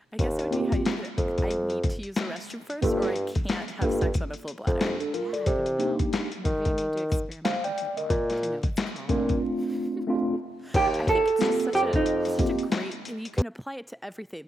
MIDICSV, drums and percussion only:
0, 0, Header, 1, 2, 480
1, 0, Start_track
1, 0, Tempo, 659341
1, 141, Time_signature, 4, 2, 24, 8
1, 9770, End_track
2, 0, Start_track
2, 0, Title_t, "Drums"
2, 138, Note_on_c, 9, 36, 86
2, 138, Note_on_c, 9, 42, 80
2, 211, Note_off_c, 9, 36, 0
2, 211, Note_off_c, 9, 42, 0
2, 283, Note_on_c, 9, 42, 49
2, 356, Note_off_c, 9, 42, 0
2, 382, Note_on_c, 9, 42, 64
2, 455, Note_off_c, 9, 42, 0
2, 525, Note_on_c, 9, 42, 46
2, 526, Note_on_c, 9, 36, 78
2, 598, Note_off_c, 9, 42, 0
2, 599, Note_off_c, 9, 36, 0
2, 623, Note_on_c, 9, 42, 80
2, 629, Note_on_c, 9, 38, 98
2, 695, Note_off_c, 9, 42, 0
2, 702, Note_off_c, 9, 38, 0
2, 763, Note_on_c, 9, 42, 43
2, 835, Note_off_c, 9, 42, 0
2, 858, Note_on_c, 9, 36, 74
2, 859, Note_on_c, 9, 42, 66
2, 931, Note_off_c, 9, 36, 0
2, 931, Note_off_c, 9, 42, 0
2, 1003, Note_on_c, 9, 42, 47
2, 1007, Note_on_c, 9, 36, 70
2, 1075, Note_off_c, 9, 42, 0
2, 1080, Note_off_c, 9, 36, 0
2, 1095, Note_on_c, 9, 42, 68
2, 1168, Note_off_c, 9, 42, 0
2, 1235, Note_on_c, 9, 42, 39
2, 1308, Note_off_c, 9, 42, 0
2, 1335, Note_on_c, 9, 42, 67
2, 1339, Note_on_c, 9, 36, 75
2, 1408, Note_off_c, 9, 42, 0
2, 1412, Note_off_c, 9, 36, 0
2, 1479, Note_on_c, 9, 42, 45
2, 1551, Note_off_c, 9, 42, 0
2, 1573, Note_on_c, 9, 42, 72
2, 1575, Note_on_c, 9, 38, 90
2, 1646, Note_off_c, 9, 42, 0
2, 1648, Note_off_c, 9, 38, 0
2, 1719, Note_on_c, 9, 42, 46
2, 1792, Note_off_c, 9, 42, 0
2, 1821, Note_on_c, 9, 42, 58
2, 1894, Note_off_c, 9, 42, 0
2, 1965, Note_on_c, 9, 42, 47
2, 2038, Note_off_c, 9, 42, 0
2, 2056, Note_on_c, 9, 42, 77
2, 2058, Note_on_c, 9, 36, 85
2, 2128, Note_off_c, 9, 42, 0
2, 2131, Note_off_c, 9, 36, 0
2, 2199, Note_on_c, 9, 42, 46
2, 2207, Note_on_c, 9, 38, 33
2, 2272, Note_off_c, 9, 42, 0
2, 2279, Note_off_c, 9, 38, 0
2, 2297, Note_on_c, 9, 42, 59
2, 2370, Note_off_c, 9, 42, 0
2, 2440, Note_on_c, 9, 42, 53
2, 2445, Note_on_c, 9, 36, 78
2, 2513, Note_off_c, 9, 42, 0
2, 2518, Note_off_c, 9, 36, 0
2, 2539, Note_on_c, 9, 42, 83
2, 2545, Note_on_c, 9, 38, 96
2, 2611, Note_off_c, 9, 42, 0
2, 2618, Note_off_c, 9, 38, 0
2, 2679, Note_on_c, 9, 42, 47
2, 2752, Note_off_c, 9, 42, 0
2, 2778, Note_on_c, 9, 36, 74
2, 2778, Note_on_c, 9, 42, 61
2, 2850, Note_off_c, 9, 36, 0
2, 2850, Note_off_c, 9, 42, 0
2, 2921, Note_on_c, 9, 42, 44
2, 2927, Note_on_c, 9, 36, 77
2, 2994, Note_off_c, 9, 42, 0
2, 3000, Note_off_c, 9, 36, 0
2, 3015, Note_on_c, 9, 42, 72
2, 3023, Note_on_c, 9, 36, 77
2, 3088, Note_off_c, 9, 42, 0
2, 3095, Note_off_c, 9, 36, 0
2, 3157, Note_on_c, 9, 42, 40
2, 3229, Note_off_c, 9, 42, 0
2, 3260, Note_on_c, 9, 42, 71
2, 3333, Note_off_c, 9, 42, 0
2, 3401, Note_on_c, 9, 36, 78
2, 3402, Note_on_c, 9, 42, 46
2, 3474, Note_off_c, 9, 36, 0
2, 3475, Note_off_c, 9, 42, 0
2, 3500, Note_on_c, 9, 42, 73
2, 3502, Note_on_c, 9, 38, 100
2, 3572, Note_off_c, 9, 42, 0
2, 3574, Note_off_c, 9, 38, 0
2, 3642, Note_on_c, 9, 42, 50
2, 3715, Note_off_c, 9, 42, 0
2, 3742, Note_on_c, 9, 42, 64
2, 3814, Note_off_c, 9, 42, 0
2, 3885, Note_on_c, 9, 42, 48
2, 3958, Note_off_c, 9, 42, 0
2, 3976, Note_on_c, 9, 42, 79
2, 3978, Note_on_c, 9, 36, 87
2, 4049, Note_off_c, 9, 42, 0
2, 4051, Note_off_c, 9, 36, 0
2, 4120, Note_on_c, 9, 42, 49
2, 4193, Note_off_c, 9, 42, 0
2, 4220, Note_on_c, 9, 42, 63
2, 4293, Note_off_c, 9, 42, 0
2, 4363, Note_on_c, 9, 42, 52
2, 4366, Note_on_c, 9, 36, 72
2, 4436, Note_off_c, 9, 42, 0
2, 4439, Note_off_c, 9, 36, 0
2, 4461, Note_on_c, 9, 42, 85
2, 4468, Note_on_c, 9, 38, 95
2, 4534, Note_off_c, 9, 42, 0
2, 4540, Note_off_c, 9, 38, 0
2, 4599, Note_on_c, 9, 42, 49
2, 4672, Note_off_c, 9, 42, 0
2, 4697, Note_on_c, 9, 42, 64
2, 4698, Note_on_c, 9, 36, 75
2, 4769, Note_off_c, 9, 42, 0
2, 4771, Note_off_c, 9, 36, 0
2, 4843, Note_on_c, 9, 42, 49
2, 4847, Note_on_c, 9, 36, 76
2, 4915, Note_off_c, 9, 42, 0
2, 4920, Note_off_c, 9, 36, 0
2, 4935, Note_on_c, 9, 42, 69
2, 5008, Note_off_c, 9, 42, 0
2, 5077, Note_on_c, 9, 42, 42
2, 5149, Note_off_c, 9, 42, 0
2, 5181, Note_on_c, 9, 42, 71
2, 5182, Note_on_c, 9, 36, 73
2, 5253, Note_off_c, 9, 42, 0
2, 5254, Note_off_c, 9, 36, 0
2, 5325, Note_on_c, 9, 42, 45
2, 5398, Note_off_c, 9, 42, 0
2, 5423, Note_on_c, 9, 42, 77
2, 5425, Note_on_c, 9, 38, 96
2, 5496, Note_off_c, 9, 42, 0
2, 5498, Note_off_c, 9, 38, 0
2, 5563, Note_on_c, 9, 42, 51
2, 5636, Note_off_c, 9, 42, 0
2, 5662, Note_on_c, 9, 42, 62
2, 5735, Note_off_c, 9, 42, 0
2, 5805, Note_on_c, 9, 42, 48
2, 5878, Note_off_c, 9, 42, 0
2, 5898, Note_on_c, 9, 36, 85
2, 5898, Note_on_c, 9, 42, 74
2, 5971, Note_off_c, 9, 36, 0
2, 5971, Note_off_c, 9, 42, 0
2, 6040, Note_on_c, 9, 42, 49
2, 6048, Note_on_c, 9, 38, 31
2, 6113, Note_off_c, 9, 42, 0
2, 6121, Note_off_c, 9, 38, 0
2, 6139, Note_on_c, 9, 42, 61
2, 6212, Note_off_c, 9, 42, 0
2, 6284, Note_on_c, 9, 42, 50
2, 6287, Note_on_c, 9, 36, 75
2, 6356, Note_off_c, 9, 42, 0
2, 6359, Note_off_c, 9, 36, 0
2, 6384, Note_on_c, 9, 42, 81
2, 6390, Note_on_c, 9, 38, 96
2, 6457, Note_off_c, 9, 42, 0
2, 6463, Note_off_c, 9, 38, 0
2, 6523, Note_on_c, 9, 42, 47
2, 6595, Note_off_c, 9, 42, 0
2, 6618, Note_on_c, 9, 42, 67
2, 6619, Note_on_c, 9, 36, 74
2, 6691, Note_off_c, 9, 42, 0
2, 6692, Note_off_c, 9, 36, 0
2, 6763, Note_on_c, 9, 42, 42
2, 6768, Note_on_c, 9, 36, 72
2, 6836, Note_off_c, 9, 42, 0
2, 6841, Note_off_c, 9, 36, 0
2, 7820, Note_on_c, 9, 49, 81
2, 7821, Note_on_c, 9, 36, 90
2, 7821, Note_on_c, 9, 42, 86
2, 7893, Note_off_c, 9, 49, 0
2, 7894, Note_off_c, 9, 36, 0
2, 7894, Note_off_c, 9, 42, 0
2, 7964, Note_on_c, 9, 42, 51
2, 8037, Note_off_c, 9, 42, 0
2, 8061, Note_on_c, 9, 36, 87
2, 8064, Note_on_c, 9, 42, 67
2, 8134, Note_off_c, 9, 36, 0
2, 8137, Note_off_c, 9, 42, 0
2, 8209, Note_on_c, 9, 42, 51
2, 8282, Note_off_c, 9, 42, 0
2, 8305, Note_on_c, 9, 42, 84
2, 8311, Note_on_c, 9, 38, 100
2, 8377, Note_off_c, 9, 42, 0
2, 8384, Note_off_c, 9, 38, 0
2, 8443, Note_on_c, 9, 42, 48
2, 8515, Note_off_c, 9, 42, 0
2, 8541, Note_on_c, 9, 42, 62
2, 8614, Note_off_c, 9, 42, 0
2, 8685, Note_on_c, 9, 42, 49
2, 8690, Note_on_c, 9, 36, 78
2, 8758, Note_off_c, 9, 42, 0
2, 8762, Note_off_c, 9, 36, 0
2, 8779, Note_on_c, 9, 42, 78
2, 8852, Note_off_c, 9, 42, 0
2, 8919, Note_on_c, 9, 42, 43
2, 8992, Note_off_c, 9, 42, 0
2, 9018, Note_on_c, 9, 42, 80
2, 9022, Note_on_c, 9, 36, 80
2, 9091, Note_off_c, 9, 42, 0
2, 9094, Note_off_c, 9, 36, 0
2, 9162, Note_on_c, 9, 42, 47
2, 9235, Note_off_c, 9, 42, 0
2, 9257, Note_on_c, 9, 42, 79
2, 9259, Note_on_c, 9, 38, 100
2, 9330, Note_off_c, 9, 42, 0
2, 9332, Note_off_c, 9, 38, 0
2, 9402, Note_on_c, 9, 42, 53
2, 9475, Note_off_c, 9, 42, 0
2, 9502, Note_on_c, 9, 42, 67
2, 9575, Note_off_c, 9, 42, 0
2, 9648, Note_on_c, 9, 42, 52
2, 9721, Note_off_c, 9, 42, 0
2, 9740, Note_on_c, 9, 36, 89
2, 9742, Note_on_c, 9, 42, 85
2, 9770, Note_off_c, 9, 36, 0
2, 9770, Note_off_c, 9, 42, 0
2, 9770, End_track
0, 0, End_of_file